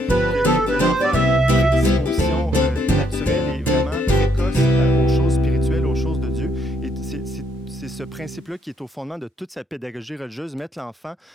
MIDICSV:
0, 0, Header, 1, 4, 480
1, 0, Start_track
1, 0, Key_signature, 0, "major"
1, 0, Tempo, 348635
1, 134, Time_signature, 3, 2, 24, 8
1, 3974, Tempo, 387097
1, 4934, Tempo, 427960
1, 5414, Tempo, 494234
1, 11920, End_track
2, 0, Start_track
2, 0, Title_t, "Accordion"
2, 0, Program_c, 0, 21
2, 137, Note_on_c, 0, 71, 78
2, 418, Note_off_c, 0, 71, 0
2, 439, Note_on_c, 0, 71, 78
2, 621, Note_off_c, 0, 71, 0
2, 633, Note_on_c, 0, 69, 78
2, 897, Note_off_c, 0, 69, 0
2, 944, Note_on_c, 0, 71, 68
2, 1095, Note_off_c, 0, 71, 0
2, 1109, Note_on_c, 0, 72, 89
2, 1393, Note_on_c, 0, 74, 88
2, 1402, Note_off_c, 0, 72, 0
2, 1575, Note_off_c, 0, 74, 0
2, 1575, Note_on_c, 0, 76, 87
2, 2470, Note_off_c, 0, 76, 0
2, 11920, End_track
3, 0, Start_track
3, 0, Title_t, "Steel-string acoustic guitar"
3, 0, Program_c, 1, 25
3, 129, Note_on_c, 1, 50, 54
3, 133, Note_on_c, 1, 53, 56
3, 138, Note_on_c, 1, 62, 66
3, 141, Note_on_c, 1, 59, 63
3, 141, Note_on_c, 1, 67, 72
3, 421, Note_off_c, 1, 50, 0
3, 423, Note_off_c, 1, 53, 0
3, 425, Note_off_c, 1, 62, 0
3, 427, Note_off_c, 1, 59, 0
3, 427, Note_off_c, 1, 67, 0
3, 613, Note_on_c, 1, 62, 87
3, 614, Note_on_c, 1, 50, 82
3, 615, Note_on_c, 1, 67, 90
3, 616, Note_on_c, 1, 53, 82
3, 618, Note_on_c, 1, 59, 93
3, 765, Note_off_c, 1, 50, 0
3, 765, Note_off_c, 1, 62, 0
3, 766, Note_off_c, 1, 67, 0
3, 767, Note_off_c, 1, 53, 0
3, 768, Note_off_c, 1, 59, 0
3, 914, Note_on_c, 1, 67, 48
3, 927, Note_on_c, 1, 62, 51
3, 942, Note_on_c, 1, 59, 45
3, 1084, Note_off_c, 1, 67, 0
3, 1087, Note_off_c, 1, 59, 0
3, 1091, Note_off_c, 1, 62, 0
3, 1091, Note_on_c, 1, 50, 80
3, 1103, Note_on_c, 1, 59, 78
3, 1105, Note_on_c, 1, 53, 75
3, 1108, Note_on_c, 1, 62, 80
3, 1108, Note_on_c, 1, 67, 83
3, 1243, Note_off_c, 1, 50, 0
3, 1249, Note_off_c, 1, 59, 0
3, 1250, Note_off_c, 1, 53, 0
3, 1251, Note_off_c, 1, 62, 0
3, 1251, Note_off_c, 1, 67, 0
3, 1381, Note_on_c, 1, 67, 49
3, 1391, Note_on_c, 1, 62, 49
3, 1408, Note_on_c, 1, 59, 46
3, 1550, Note_off_c, 1, 59, 0
3, 1557, Note_off_c, 1, 67, 0
3, 1560, Note_on_c, 1, 48, 57
3, 1562, Note_off_c, 1, 62, 0
3, 1563, Note_on_c, 1, 55, 61
3, 1567, Note_on_c, 1, 59, 57
3, 1574, Note_on_c, 1, 64, 61
3, 1586, Note_on_c, 1, 67, 67
3, 1852, Note_off_c, 1, 48, 0
3, 1854, Note_off_c, 1, 55, 0
3, 1856, Note_off_c, 1, 59, 0
3, 1859, Note_off_c, 1, 64, 0
3, 1865, Note_off_c, 1, 67, 0
3, 2039, Note_on_c, 1, 48, 83
3, 2052, Note_on_c, 1, 59, 80
3, 2056, Note_on_c, 1, 55, 82
3, 2059, Note_on_c, 1, 67, 101
3, 2061, Note_on_c, 1, 64, 93
3, 2194, Note_off_c, 1, 48, 0
3, 2201, Note_off_c, 1, 59, 0
3, 2202, Note_off_c, 1, 55, 0
3, 2204, Note_off_c, 1, 67, 0
3, 2205, Note_off_c, 1, 64, 0
3, 2365, Note_on_c, 1, 67, 48
3, 2366, Note_on_c, 1, 64, 46
3, 2380, Note_on_c, 1, 59, 46
3, 2526, Note_off_c, 1, 67, 0
3, 2527, Note_off_c, 1, 64, 0
3, 2528, Note_off_c, 1, 59, 0
3, 2544, Note_on_c, 1, 59, 81
3, 2547, Note_on_c, 1, 48, 83
3, 2550, Note_on_c, 1, 55, 87
3, 2560, Note_on_c, 1, 64, 74
3, 2560, Note_on_c, 1, 67, 79
3, 2685, Note_off_c, 1, 59, 0
3, 2687, Note_off_c, 1, 48, 0
3, 2688, Note_off_c, 1, 55, 0
3, 2693, Note_off_c, 1, 67, 0
3, 2694, Note_off_c, 1, 64, 0
3, 2830, Note_on_c, 1, 67, 49
3, 2845, Note_on_c, 1, 64, 43
3, 2851, Note_on_c, 1, 59, 38
3, 2997, Note_off_c, 1, 67, 0
3, 3005, Note_off_c, 1, 64, 0
3, 3008, Note_off_c, 1, 59, 0
3, 3013, Note_on_c, 1, 50, 63
3, 3015, Note_on_c, 1, 53, 60
3, 3021, Note_on_c, 1, 60, 68
3, 3025, Note_on_c, 1, 62, 57
3, 3031, Note_on_c, 1, 69, 68
3, 3297, Note_off_c, 1, 50, 0
3, 3297, Note_off_c, 1, 53, 0
3, 3300, Note_off_c, 1, 60, 0
3, 3303, Note_off_c, 1, 62, 0
3, 3306, Note_off_c, 1, 69, 0
3, 3504, Note_on_c, 1, 50, 80
3, 3510, Note_on_c, 1, 53, 81
3, 3516, Note_on_c, 1, 62, 89
3, 3518, Note_on_c, 1, 60, 90
3, 3524, Note_on_c, 1, 69, 95
3, 3649, Note_off_c, 1, 50, 0
3, 3652, Note_off_c, 1, 53, 0
3, 3654, Note_off_c, 1, 62, 0
3, 3655, Note_off_c, 1, 60, 0
3, 3659, Note_off_c, 1, 69, 0
3, 3794, Note_on_c, 1, 69, 48
3, 3810, Note_on_c, 1, 62, 44
3, 3819, Note_on_c, 1, 60, 43
3, 3970, Note_off_c, 1, 60, 0
3, 3971, Note_off_c, 1, 62, 0
3, 3971, Note_on_c, 1, 50, 76
3, 3972, Note_off_c, 1, 69, 0
3, 3972, Note_on_c, 1, 53, 70
3, 3975, Note_on_c, 1, 59, 88
3, 3980, Note_on_c, 1, 67, 85
3, 3986, Note_on_c, 1, 62, 88
3, 4120, Note_off_c, 1, 50, 0
3, 4120, Note_off_c, 1, 53, 0
3, 4122, Note_off_c, 1, 59, 0
3, 4124, Note_off_c, 1, 67, 0
3, 4127, Note_off_c, 1, 62, 0
3, 4268, Note_on_c, 1, 67, 52
3, 4277, Note_on_c, 1, 62, 46
3, 4285, Note_on_c, 1, 59, 42
3, 4433, Note_off_c, 1, 62, 0
3, 4434, Note_on_c, 1, 50, 62
3, 4436, Note_off_c, 1, 67, 0
3, 4437, Note_off_c, 1, 59, 0
3, 4442, Note_on_c, 1, 60, 60
3, 4445, Note_on_c, 1, 53, 65
3, 4447, Note_on_c, 1, 69, 65
3, 4448, Note_on_c, 1, 62, 63
3, 4732, Note_off_c, 1, 50, 0
3, 4736, Note_off_c, 1, 60, 0
3, 4737, Note_off_c, 1, 53, 0
3, 4739, Note_off_c, 1, 62, 0
3, 4739, Note_off_c, 1, 69, 0
3, 4934, Note_on_c, 1, 53, 84
3, 4940, Note_on_c, 1, 50, 83
3, 4946, Note_on_c, 1, 60, 93
3, 4951, Note_on_c, 1, 69, 80
3, 4952, Note_on_c, 1, 62, 77
3, 5084, Note_off_c, 1, 53, 0
3, 5087, Note_off_c, 1, 50, 0
3, 5090, Note_off_c, 1, 60, 0
3, 5092, Note_off_c, 1, 69, 0
3, 5093, Note_off_c, 1, 62, 0
3, 5225, Note_on_c, 1, 69, 51
3, 5237, Note_on_c, 1, 62, 47
3, 5248, Note_on_c, 1, 60, 41
3, 5402, Note_off_c, 1, 62, 0
3, 5404, Note_off_c, 1, 60, 0
3, 5406, Note_off_c, 1, 69, 0
3, 5407, Note_on_c, 1, 50, 81
3, 5409, Note_on_c, 1, 59, 73
3, 5412, Note_on_c, 1, 53, 81
3, 5416, Note_on_c, 1, 62, 90
3, 5422, Note_on_c, 1, 67, 85
3, 5553, Note_off_c, 1, 50, 0
3, 5554, Note_off_c, 1, 59, 0
3, 5555, Note_off_c, 1, 53, 0
3, 5557, Note_off_c, 1, 62, 0
3, 5560, Note_off_c, 1, 67, 0
3, 5692, Note_on_c, 1, 67, 48
3, 5704, Note_on_c, 1, 62, 47
3, 5711, Note_on_c, 1, 59, 40
3, 5857, Note_off_c, 1, 59, 0
3, 5859, Note_on_c, 1, 48, 63
3, 5859, Note_on_c, 1, 55, 76
3, 5864, Note_off_c, 1, 67, 0
3, 5869, Note_on_c, 1, 59, 74
3, 5870, Note_off_c, 1, 62, 0
3, 5880, Note_on_c, 1, 64, 75
3, 5887, Note_on_c, 1, 67, 76
3, 9564, Note_off_c, 1, 55, 0
3, 9565, Note_off_c, 1, 48, 0
3, 9574, Note_off_c, 1, 59, 0
3, 9585, Note_off_c, 1, 64, 0
3, 9592, Note_off_c, 1, 67, 0
3, 11920, End_track
4, 0, Start_track
4, 0, Title_t, "Upright bass"
4, 0, Program_c, 2, 32
4, 116, Note_on_c, 2, 31, 78
4, 1269, Note_off_c, 2, 31, 0
4, 1556, Note_on_c, 2, 36, 71
4, 2706, Note_off_c, 2, 36, 0
4, 3000, Note_on_c, 2, 38, 76
4, 3780, Note_off_c, 2, 38, 0
4, 3972, Note_on_c, 2, 31, 81
4, 4345, Note_off_c, 2, 31, 0
4, 4431, Note_on_c, 2, 38, 69
4, 5224, Note_off_c, 2, 38, 0
4, 5396, Note_on_c, 2, 31, 80
4, 5770, Note_off_c, 2, 31, 0
4, 5858, Note_on_c, 2, 36, 70
4, 9524, Note_off_c, 2, 36, 0
4, 11920, End_track
0, 0, End_of_file